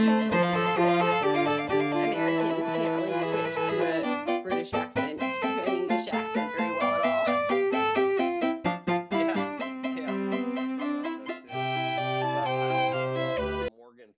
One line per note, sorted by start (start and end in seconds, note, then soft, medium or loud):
0.00 0.26 A3 medium
0.00 0.11 E5 soft
0.08 0.23 C5 medium
0.08 0.20 A5 medium
0.19 0.31 E5 medium
0.19 0.30 C6 soft
0.30 0.72 F3 medium
0.30 0.40 C5 medium
0.30 0.44 C5 medium
0.30 0.44 A5 medium
0.42 0.56 F5 medium
0.42 0.54 C6 medium
0.53 0.79 A4 medium
0.53 0.67 C5 medium
0.53 0.66 A5 medium
0.65 0.77 F5 soft
0.65 0.76 C6 medium
0.77 1.18 F3 medium
0.77 1.02 F4 medium
0.77 0.90 C5 medium
0.77 0.90 A5 medium
0.88 1.02 F5 medium
0.88 1.01 C6 medium
1.00 1.24 A4 medium
1.00 1.13 C5 medium
1.00 1.12 A5 medium
1.11 1.23 F5 soft
1.11 1.21 C6 soft
1.22 1.64 D3 medium
1.22 1.34 G4 medium
1.22 1.37 D5 soft
1.22 1.36 A5 medium
1.34 1.46 F4 medium
1.34 1.48 F5 soft
1.34 1.47 D6 soft
1.45 1.55 A4 medium
1.45 1.60 D5 medium
1.45 1.59 A5 medium
1.57 1.69 F5 soft
1.57 1.68 D6 soft
1.69 2.11 D3 medium
1.69 1.77 G4 medium
1.69 1.82 D5 soft
1.69 1.82 A5 soft
1.80 1.94 F5 soft
1.80 1.93 D6 soft
1.92 2.15 F4 medium
1.92 2.06 D5 soft
1.92 2.05 A5 soft
2.03 2.15 F5 soft
2.03 2.15 D6 soft
2.16 2.58 E3 medium
2.16 3.08 E4 medium
2.16 2.29 B4 soft
2.16 2.28 A5 soft
2.27 2.41 E5 soft
2.27 2.39 B5 soft
2.38 2.52 B4 soft
2.38 2.51 A5 soft
2.49 2.63 E5 soft
2.49 2.62 B5 soft
2.62 3.05 E3 medium
2.62 2.76 B4 soft
2.62 2.75 A5 soft
2.73 2.88 E5 soft
2.73 2.86 B5 soft
2.84 3.00 B4 soft
2.84 2.98 A5 soft
2.96 3.10 E5 soft
2.96 3.08 B5 soft
3.09 3.51 E3 medium
3.09 3.24 F4 medium
3.09 3.23 B4 soft
3.09 3.21 G#5 soft
3.20 3.33 G#4 medium
3.20 3.35 E5 soft
3.20 3.34 B5 soft
3.32 3.47 A4 medium
3.32 3.47 B4 soft
3.32 3.46 G#5 soft
3.44 3.58 B4 medium
3.44 3.57 E5 soft
3.44 3.55 B5 soft
3.55 3.99 E3 soft
3.55 3.71 A4 medium
3.55 3.70 B4 soft
3.55 3.69 G#5 soft
3.68 3.82 G#4 medium
3.68 3.83 E5 soft
3.68 3.81 B5 soft
3.80 3.92 F4 medium
3.80 3.94 B4 soft
3.80 3.93 G#5 soft
3.92 4.03 E4 medium
3.92 4.03 E5 soft
3.92 4.03 B5 soft
4.03 4.12 B3 medium
4.03 4.26 D4 medium
4.03 4.11 D5 soft
4.03 4.12 G5 soft
4.26 4.36 B3 soft
4.26 4.34 F4 medium
4.26 4.35 D5 soft
4.26 4.36 G5 soft
4.50 4.59 B3 soft
4.50 4.58 G4 soft
4.50 4.59 D5 soft
4.50 4.59 G5 soft
4.73 4.82 B3 soft
4.73 4.81 A4 medium
4.73 4.82 D5 soft
4.73 4.82 G5 soft
4.96 5.05 C4 medium
4.96 5.04 B4 medium
4.96 5.05 E5 soft
4.96 5.05 G5 soft
5.19 5.28 C4 medium
5.19 5.43 C5 medium
5.19 5.28 E5 soft
5.19 5.30 G5 soft
5.42 5.51 C4 soft
5.42 5.67 A4 medium
5.42 5.51 E5 soft
5.42 5.52 G5 soft
5.65 5.75 C4 soft
5.65 5.88 G4 medium
5.65 5.74 E5 soft
5.65 5.75 G5 soft
5.88 5.98 A3 medium
5.88 5.96 F4 medium
5.88 5.98 F5 soft
5.88 5.97 A5 medium
6.12 6.20 A3 soft
6.12 6.36 A4 medium
6.12 6.21 F5 soft
6.12 6.22 A5 soft
6.34 6.43 A3 soft
6.34 6.59 B4 medium
6.34 6.44 F5 soft
6.34 6.44 A5 soft
6.57 6.66 A3 soft
6.57 6.82 C5 medium
6.57 6.66 F5 soft
6.57 6.67 A5 soft
6.80 6.89 B3 medium
6.80 7.05 D5 medium
6.80 6.88 F5 soft
6.80 6.89 G5 soft
7.03 7.12 B3 medium
7.03 7.28 E5 medium
7.03 7.12 F5 soft
7.03 7.12 G5 soft
7.26 7.35 B3 medium
7.26 7.51 D5 medium
7.26 7.35 F5 soft
7.26 7.34 G5 soft
7.49 7.57 B3 medium
7.49 7.72 G4 medium
7.49 7.58 F5 soft
7.49 7.58 G5 soft
7.72 7.80 C4 medium
7.72 7.97 A4 medium
7.72 7.80 E5 soft
7.72 7.81 G5 soft
7.95 8.03 C4 medium
7.95 8.20 G4 medium
7.95 8.03 E5 soft
7.95 8.04 G5 soft
8.18 8.27 C4 medium
8.18 8.41 F4 medium
8.18 8.26 E5 soft
8.18 8.27 G5 medium
8.42 8.50 C4 medium
8.42 8.50 E4 medium
8.42 8.50 E5 soft
8.42 8.50 G5 soft
8.65 8.73 F3 medium
8.65 8.73 D4 medium
8.65 8.73 F5 medium
8.65 8.73 A5 medium
8.88 8.96 F3 medium
8.88 8.96 F4 medium
8.88 8.96 F5 medium
8.88 8.97 A5 soft
9.11 9.19 G3 medium
9.11 9.35 E4 medium
9.11 9.19 F5 soft
9.11 9.21 B5 soft
9.35 9.43 G3 soft
9.35 9.62 D4 medium
9.35 9.43 F5 soft
9.35 9.44 B5 soft
9.59 9.67 C4 soft
9.59 11.28 C4 medium
9.59 9.68 E5 soft
9.59 9.68 C6 soft
9.84 9.92 C4 soft
9.84 9.92 E5 soft
9.84 9.92 C6 soft
10.07 10.33 G3 medium
10.07 10.16 E5 soft
10.07 10.16 C6 soft
10.32 10.58 B3 soft
10.32 10.40 E5 soft
10.32 10.40 C6 soft
10.56 10.79 C4 soft
10.56 10.65 E5 soft
10.56 10.64 C6 soft
10.79 11.03 D4 medium
10.79 10.89 E5 soft
10.79 10.87 C6 soft
11.04 11.12 E4 medium
11.04 11.13 E5 soft
11.04 11.12 C6 soft
11.26 11.36 F4 soft
11.26 11.37 E5 soft
11.26 11.34 C6 soft
11.51 11.92 C3 soft
11.51 11.77 G4 soft
11.51 11.99 E5 soft
11.51 12.23 G5 medium
11.76 12.00 E4 soft
11.98 12.40 C3 soft
11.98 12.25 G4 soft
11.98 12.47 D5 soft
12.21 12.46 E4 soft
12.21 12.47 A5 medium
12.44 12.86 C3 soft
12.44 12.71 G4 soft
12.44 13.40 C5 soft
12.44 12.69 G5 medium
12.70 12.95 E4 soft
12.70 12.92 G5 medium
12.92 13.33 C3 soft
12.92 13.17 G4 soft
12.92 13.01 F5 medium
13.15 13.39 E4 soft
13.15 13.40 E5 medium
13.38 13.68 D2 soft
13.38 13.63 G4 soft
13.38 13.68 B4 soft
13.38 13.68 B4 medium
13.61 13.68 F4 soft